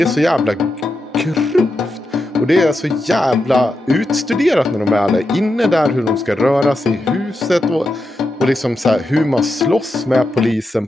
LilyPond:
\new Staff \with { instrumentName = "Steel-string acoustic guitar" } { \time 4/4 \key b \phrygian \tempo 4 = 136 b8 r16 d'8 d'8 e'8 r16 d'8 d'8 a8 | r8. d'8 d'8 e'8 r16 d'8 r8 a8 | b8 r16 d'8 d'8 e'8 r16 d'8 d'8 a8 | b8 r16 d'8 d'8 e'8 r16 d'8 d'8 a8 |
b8 r16 d'8 d'8 e'8 r16 d'8 r4 | b8 r16 d'8 d'8 e'8 r16 d'8 d'8 a8 | }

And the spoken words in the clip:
är så jävla grovt. Och det är så jävla utstuderat när de väl är inne där hur de ska röra sig i huset och, och liksom så här, hur man slåss med polisen